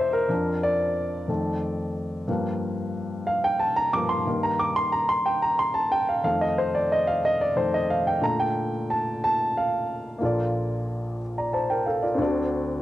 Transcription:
0.00 0.26 E2 soft
0.00 0.26 E3 soft
0.00 0.26 A#3 medium
0.00 0.14 C5 medium
0.00 0.32 D5 medium
0.00 0.32 D#5 medium
0.00 0.32 E5 medium
0.13 0.59 A#4 medium
0.29 1.25 F2 medium
0.29 1.25 F3 soft
0.29 1.25 D4 medium
0.63 2.24 D5 medium
1.28 2.24 F2 soft
1.28 2.24 D#3 soft
1.28 2.24 A3 medium
2.28 3.92 G2 soft
2.28 3.92 F3 soft
2.28 3.93 A#3 medium
3.27 3.44 F5 medium
3.44 3.61 G5 medium
3.60 3.75 A5 medium
3.76 3.94 A#5 medium
3.93 4.23 G2 soft
3.93 4.23 F3 soft
3.93 4.23 A#3 soft
3.93 4.10 D6 medium
4.09 4.43 C6 medium
4.26 5.21 G2 soft
4.26 5.21 D#3 soft
4.26 5.22 A#3 medium
4.43 4.60 A#5 medium
4.59 4.76 D6 medium
4.76 4.93 C6 medium
4.92 5.09 A#5 medium
5.09 5.26 C6 medium
5.26 5.42 G5 medium
5.42 5.57 A#5 medium
5.59 5.76 C6 medium
5.74 5.92 A5 medium
5.92 6.08 G5 medium
6.09 6.23 F5 medium
6.24 7.19 F2 medium
6.24 7.19 D#3 soft
6.24 7.20 A3 medium
6.24 6.41 F5 medium
6.41 6.58 D#5 medium
6.58 6.73 C5 medium
6.75 6.90 D5 medium
6.92 7.08 D#5 medium
7.07 7.23 F5 medium
7.25 7.41 D#5 medium
7.41 7.58 D5 medium
7.56 7.86 F2 soft
7.56 7.86 D#3 soft
7.56 7.86 A3 medium
7.56 7.74 C5 medium
7.74 7.91 D#5 medium
7.90 8.07 F5 medium
8.07 8.24 G5 medium
8.21 10.16 A#2 medium
8.21 10.17 D3 soft
8.21 10.17 A3 medium
8.21 8.39 A#5 medium
8.40 8.70 G5 medium
8.90 9.22 A5 medium
9.24 9.54 A5 medium
9.57 10.18 F5 medium
10.18 12.16 A#1 soft
10.18 12.16 A#2 medium
10.18 12.14 A#3 medium
10.18 11.18 F4 soft
10.23 11.19 A4 soft
10.23 11.20 D5 medium
11.38 11.53 D5 soft
11.38 11.53 A#5 medium
11.53 11.69 C5 soft
11.53 11.69 A5 medium
11.70 11.86 A#4 soft
11.70 11.86 G5 medium
11.86 12.02 A4 soft
11.86 12.02 F5 medium
12.03 12.16 F4 soft
12.03 12.20 D5 medium
12.15 12.82 D2 medium
12.15 12.82 D3 medium
12.15 12.82 C4 medium
12.15 12.25 F4 soft
12.19 12.82 A4 medium
12.19 12.82 D5 medium
12.24 12.82 F#4 medium

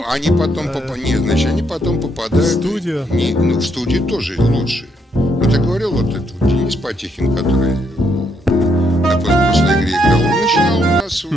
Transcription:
0.25 0.48 F2 medium
0.25 0.48 D#3 soft
0.25 0.48 F3 medium
0.25 0.48 G#3 soft
0.25 0.48 C4 soft
0.25 0.48 F4 medium
1.04 1.26 C2 soft
1.04 1.26 C3 soft
1.04 1.26 D#3 soft
1.04 1.26 G#3 soft
1.04 1.26 C4 soft
1.04 1.26 F4 soft
1.29 1.51 D#2 medium
1.29 1.52 D#2 medium
1.29 1.52 D#3 medium
1.29 1.51 A#3 soft
1.29 1.51 C#4 soft
1.29 1.52 G4 medium
1.81 2.03 A#1 soft
1.81 2.03 A#2 soft
1.81 2.03 D#3 soft
1.81 2.03 A#3 soft
1.81 2.03 C#4 soft
1.81 2.03 G4 soft
2.32 2.55 F2 medium
2.32 2.55 D#3 medium
2.32 2.54 F3 medium
2.32 2.55 G#3 soft
2.32 2.54 C#4 soft
2.32 2.55 F4 medium
3.10 3.31 F2 soft
3.10 3.32 F2 soft
3.10 3.32 D#3 soft
3.10 3.32 F3 soft
3.10 3.32 G#3 soft
3.10 3.32 C#4 soft
3.10 3.32 F4 soft
3.35 3.57 F2 medium
3.35 3.57 D#3 medium
3.35 3.57 F3 medium
3.35 3.57 G#3 soft
3.35 3.57 C4 soft
3.35 3.57 F4 medium
3.86 4.08 C2 soft
3.86 4.08 C3 soft
3.86 4.08 D#3 soft
3.86 4.08 G#3 soft
3.86 4.08 C4 soft
3.86 4.08 F4 soft
4.37 4.59 A#1 medium
4.37 4.60 A#1 medium
4.37 4.60 A#2 medium
4.37 4.60 C#3 medium
4.37 4.60 A#3 soft
4.37 4.60 C4 soft
4.37 4.60 F4 medium
5.15 5.36 F1 soft
5.15 5.37 F1 soft
5.15 5.37 F2 soft
5.15 5.36 C#3 soft
5.15 5.37 A#3 soft
5.15 5.37 C4 soft
5.15 5.37 F4 soft
5.40 5.62 A#1 medium
5.40 5.62 A#2 medium
5.40 5.62 C#3 medium
5.40 5.62 G3 medium
5.40 5.62 A#3 medium
5.40 5.62 F4 medium
5.91 6.13 A#1 soft
5.91 6.13 A#2 soft
5.91 6.13 C#3 soft
5.91 6.13 G3 soft
5.91 6.13 A#3 soft
5.91 6.13 F4 soft
6.41 6.64 C2 medium
6.41 6.64 C3 medium
6.41 6.63 F3 soft
6.41 6.64 G#3 soft
6.41 6.64 F4 medium
7.20 7.41 C2 soft
7.20 7.42 C2 soft
7.20 7.42 C3 soft
7.20 7.42 F3 soft
7.20 7.42 G#3 soft
7.20 7.42 F4 soft
7.45 7.67 C2 medium
7.45 7.67 C3 medium
7.45 7.67 G3 soft
7.45 7.67 A#3 soft
7.45 7.67 E4 medium
7.98 8.20 G1 soft
7.98 8.20 G2 soft
7.98 8.20 C3 soft
7.98 8.20 G3 soft
7.98 8.20 A#3 soft
7.98 8.20 E4 soft
8.48 9.23 F2 medium
8.48 9.22 C3 medium
8.48 9.23 F3 medium
8.48 9.23 G#3 medium
8.48 9.24 D#4 medium
9.04 9.15 D#4 medium
9.04 9.15 D#5 medium
9.27 9.49 C2 medium
9.27 9.49 C3 medium
9.27 9.49 F3 medium
9.27 9.49 G#3 medium
9.27 9.49 D#4 medium
9.27 9.64 F4 medium
9.27 9.68 F5 medium
9.52 9.74 D#2 medium
9.52 9.75 D#2 medium
9.52 9.75 C#3 medium
9.52 9.75 D#3 medium
9.52 9.75 G3 medium
9.52 9.75 A#3 medium
9.52 9.75 D#4 medium
9.67 9.79 G4 medium
9.67 9.80 G5 medium
9.93 10.28 G#4 medium
9.93 10.32 G#5 medium
10.04 10.26 A#1 medium
10.04 10.26 A#2 medium
10.04 10.26 C#3 medium
10.04 10.26 G3 soft
10.04 10.26 A#3 medium
10.04 10.26 D#4 medium
10.30 10.54 A#4 medium
10.30 10.55 A#5 medium
10.53 11.00 F2 medium
10.53 11.00 D#3 medium
10.53 11.00 F3 medium
10.53 11.00 G#3 medium
10.53 11.00 C#4 medium
10.53 10.68 G#4 medium
10.53 10.68 G#5 medium
10.57 11.00 F4 medium
10.81 11.00 F4 medium
10.81 11.00 F5 medium

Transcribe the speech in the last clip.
Потом, они потом, э, поп... не, значит, они потом попадают... В студию? Не, ну, в студии тоже лучшие. Ну, ты говорил, вот этот вот Денис Потехин, который э, на позапрошлой игре играл, он начинал у нас угу.